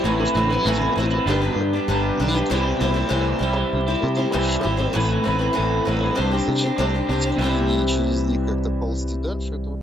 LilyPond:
<<
  \new Staff \with { instrumentName = "Steel-string acoustic guitar" } { \time 4/4 \key c \major \tempo 4 = 98 <a, e a e' b'>8 <a c' e' b'>16 <a c' e' b'>16 <a, e a e' b'>8 <a c' e' b'>8 <g d' g' b'>16 <d' g' b'>8 <d' g' b'>16 <g d' g' b'>8 <g d' g' b'>16 <d' g' b'>16 | <c e g c' e' c''>8 <g c' e' c''>16 <g c' e' c''>16 <c e g c' e' c''>8 <g c' e' c''>8. <g c' e' c''>8 <g c' e' c''>16 <c e g c' e' c''>8 <g c' e' c''>16 <g c' e' c''>16 | <a, e a a' b'>8 <a c' a' b'>16 <a c' a' b'>16 <a, e a a' b'>8 <a c' a' b'>8 <c' d' g' c''>16 <d' g' c''>8 <d' g' c''>16 <c' d' g' c''>16 <d' g' c''>16 <c' d' g' c''>16 <d' g' c''>16 | <c e g c' e' c''>1 | }
  \new Staff \with { instrumentName = "Clean electric guitar" } { \time 4/4 \key c \major <a, e b c' e'>16 <b c' e'>16 <e b c' e'>16 <b c' e'>16 <a, e b c' e'>8 <e b c' e'>16 <b c' e'>16 <g, d g b d' g'>16 <g b d' g'>8 <g b d' g'>16 <g, d g b d' g'>8 <g b d' g'>16 <g b d' g'>16 | <c e g e' g'>16 <g e' g'>16 <e g e' g'>16 <g e' g'>16 <c e g e' g'>8 <e g e' g'>16 <g e' g'>8 <g e' g'>8 <g e' g'>16 <c e g e' g'>8 <e g e' g'>16 <g e' g'>16 | <a, e b c' e'>16 <b c' e'>16 <e b c' e'>16 <b c' e'>16 <a, e b c' e'>8 <e b c' e'>16 <b c' e'>16 <c g c' d' g'>16 <c' d' g'>8 <c' d' g'>16 <c g c' d' g'>8 <g c' d' g'>16 <c' d' g'>16 | <c e g e' g'>1 | }
  \new Staff \with { instrumentName = "Picked electric bass" } { \clef bass \time 4/4 \key c \major a,,8 a,,8 a,,8 a,,8 g,,8 g,8 g,,8 b,,8 | c,8 c,8 c,8 c,8 c,8 c8 c,8 aes,,8 | a,,8 a,,8 a,,8 a,,8 c,8 c8 c,8 c,8 | c,1 | }
>>